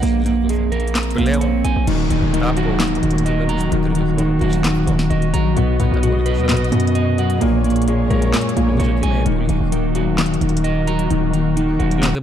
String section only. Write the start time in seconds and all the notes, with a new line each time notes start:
1.87 D#3 A#3 F#4
5.57 B3 D#5
7.41 A#3 G#4 C#5
9.26 D#3 F#4